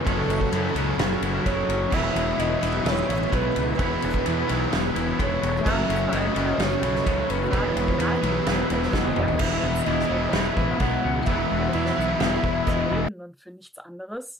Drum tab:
CC |----------------|x---------------|----------------|x---------------|
RD |x-x-x-x-x-x-x-x-|--x-x-x-x-x-x-x-|x-x-x-x-x-x-x-x-|--x-x-x-x-x-x-x-|
SD |--------o-------|--------o-------|--------o-------|--------o--o----|
T1 |----------------|----------------|----------------|----------------|
T2 |----------------|----------------|----------------|----------------|
FT |----------------|----------------|----------------|----------------|
BD |o--o--------o---|o-----------o---|o--o--------o---|o-----------o---|

CC |----------------|x---x---x---x---|x---x---x---x---|
RD |x-x-x-x-x-x-----|----------------|----------------|
SD |--------o--oo---|-----o--o-------|-----o--o-------|
T1 |-------------o--|----------------|----------------|
T2 |--------------o-|----------------|----------------|
FT |---------------o|----------------|----------------|
BD |o--o--------o---|o---------o-o---|o---------o-o---|